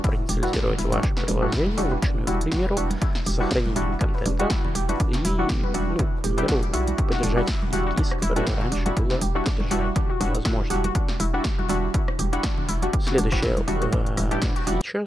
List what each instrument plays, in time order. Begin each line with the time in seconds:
0.04 synth pluck E4, kick, closed hi-hat
0.29 fm bass E1, synth pluck G4, open hi-hat, high conga
0.42 synth keys G3 D4 E4 F#4, synth pluck B4, closed hi-hat
0.53 synth pluck D4, kick, snare, closed hi-hat
0.67 low conga
0.78 fm bass E1, synth pluck E4, open hi-hat
0.92 synth keys G3 D4 E4 F#4, closed hi-hat, high conga
1.03 synth pluck G4, kick, closed hi-hat
1.17 synth pluck B4, snare
1.28 fm bass E1, synth pluck D4, open hi-hat
1.42 synth keys G3 D4 E4 F#4
1.52 synth pluck E4, kick, snare, closed hi-hat
1.66 high conga
1.77 fm bass E1, synth keys G3 D4 E4 F#4, synth pluck G4, open hi-hat
1.92 synth pluck B4
2.02 synth pluck D4, kick, closed hi-hat, low conga
2.27 fm bass E1, synth keys G3 D4 E4 F#4, synth pluck E4, open hi-hat, high conga
2.41 closed hi-hat
2.52 synth keys G3 D4 E4 F#4, synth pluck G4, kick, snare, closed hi-hat
2.66 synth pluck B4
2.76 fm bass E1, synth keys G3 D4 E4 F#4, synth pluck D4, open hi-hat
2.90 closed hi-hat, high conga
3.02 synth pluck E4, kick, closed hi-hat
3.15 snare
3.26 fm bass E1, synth pluck G4, open hi-hat
3.40 synth keys G3 D4 E4 F#4, synth pluck B4
3.51 synth pluck D4, kick, snare, closed hi-hat
3.66 high conga
3.76 fm bass E1, synth keys G3 D4 E4 F#4, synth pluck E4, open hi-hat, low conga
4.01 synth pluck G4, kick, closed hi-hat
4.15 synth pluck B4
4.26 fm bass E1, synth pluck D4, open hi-hat, high conga
4.39 synth keys G3 D4 E4 F#4, closed hi-hat
4.50 synth keys G3, synth pluck E4, kick, snare, closed hi-hat
4.65 low conga
4.75 fm bass E1, synth pluck G4, open hi-hat
4.89 synth keys G3 D4 E4 F#4, synth pluck B4, closed hi-hat, high conga
5.00 synth pluck D4, kick, closed hi-hat
5.13 snare, closed hi-hat
5.25 fm bass E1, synth pluck E4, open hi-hat
5.38 synth keys G3 D4 E4 F#4
5.49 synth pluck G4, kick, snare, closed hi-hat
5.63 synth pluck B4, high conga
5.74 fm bass E1, synth keys G3 D4 E4 F#4, synth pluck D4, open hi-hat
5.99 synth pluck E4, kick, closed hi-hat, low conga
6.24 fm bass E1, synth pluck G4, open hi-hat, high conga
6.37 synth keys G3 D4 E4 G4, synth pluck B4, closed hi-hat
6.48 synth keys G3 D4 F#4, synth pluck D4, kick, snare, closed hi-hat
6.63 closed hi-hat
6.73 fm bass B1, synth keys G3 D4 E4 F#4, synth pluck E4, open hi-hat
6.87 closed hi-hat, high conga
6.98 synth pluck G4, kick, closed hi-hat
7.12 synth pluck F#4, snare
7.23 fm bass E1, synth pluck D4, open hi-hat
7.37 synth keys G3 D4 E4 F#4
7.47 synth pluck E4, kick, snare, closed hi-hat
7.62 high conga
7.72 fm bass E1, synth keys G3 D4 E4 F#4, synth pluck G4, open hi-hat, low conga
7.87 synth pluck F#4
7.97 synth pluck D4, kick, closed hi-hat
8.11 cross-stick
8.22 fm bass E1, synth pluck E4, open hi-hat, high conga
8.36 synth keys G3 D4 E4 F#4, closed hi-hat
8.47 synth pluck G4, kick, snare, closed hi-hat
8.61 synth pluck F#4, low conga
8.72 fm bass E1, synth pluck D4, open hi-hat
8.85 synth keys G3 D4 E4 F#4, closed hi-hat, high conga
8.97 synth pluck E4, kick, closed hi-hat
9.10 snare
9.21 fm bass E1, synth pluck G4, open hi-hat
9.35 synth keys G3 D4 E4 F#4, synth pluck F#4
9.46 synth pluck D4, kick, snare, closed hi-hat
9.60 high conga
9.71 fm bass E1, synth keys G3 D4 E4 F#4, synth pluck E4, open hi-hat
9.96 synth pluck G4, kick, closed hi-hat, low conga
10.10 synth pluck F#4
10.20 fm bass E1, synth keys G3 D4 E4 F#4, synth pluck D4, open hi-hat, high conga
10.35 closed hi-hat
10.45 synth keys G3 D4 E4 F#4, synth pluck E4, kick, snare, closed hi-hat
10.70 fm bass E1, synth keys G3 D4 E4 F#4, synth pluck G4, open hi-hat
10.84 synth pluck F#4, closed hi-hat, high conga
10.95 synth pluck D4, kick, closed hi-hat
11.08 snare
11.20 fm bass E1, synth pluck E4, open hi-hat
11.33 synth keys G3 D4 E4 F#4
11.44 synth pluck G4, kick, snare, closed hi-hat
11.58 synth pluck F#4, high conga
11.69 fm bass E1, synth keys G3 D4 E4 F#4, synth pluck D4, open hi-hat, low conga
11.94 synth pluck E4, kick, closed hi-hat
12.08 cross-stick
12.19 fm bass E1, synth pluck G4, open hi-hat, high conga
12.33 synth keys G3 D4 E4 F#4, synth pluck F#4, closed hi-hat
12.43 synth keys G3, synth pluck D4, kick, snare, closed hi-hat
12.58 low conga
12.69 fm bass E1, synth pluck E4, open hi-hat
12.82 synth keys G3 D4 E4 F#4, closed hi-hat, high conga
12.93 synth pluck G4, kick, closed hi-hat
13.07 synth pluck F#4, snare, closed hi-hat
13.18 fm bass E1, synth pluck D4, open hi-hat
13.32 synth keys G3 D4 E4 F#4, kick, cross-stick, closed hi-hat
13.42 synth pluck E4, kick, snare, closed hi-hat
13.57 closed hi-hat, high conga
13.67 fm bass E1, synth keys G3 D4 E4 F#4, synth pluck G4, open hi-hat, low conga
13.82 synth pluck F#4, closed hi-hat
13.93 synth pluck D4, kick, closed hi-hat, low conga
14.06 closed hi-hat
14.17 fm bass E1, synth pluck E4, cross-stick, open hi-hat, high conga
14.31 synth keys G3 D4 E4 G4, synth pluck B4, closed hi-hat
14.42 synth pluck D4, kick, snare, closed hi-hat
14.56 synth pluck F#4, closed hi-hat
14.66 fm bass E1, synth keys G3 D4 E4 F#4, synth pluck G4, open hi-hat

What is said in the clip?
проинициализировать ваше приложение вручную, к примеру, с сохранением контента и, ну, к примеру, поддержать какие-то кейсы, которые раньше было поддержать невозможно. Следующая э, фича,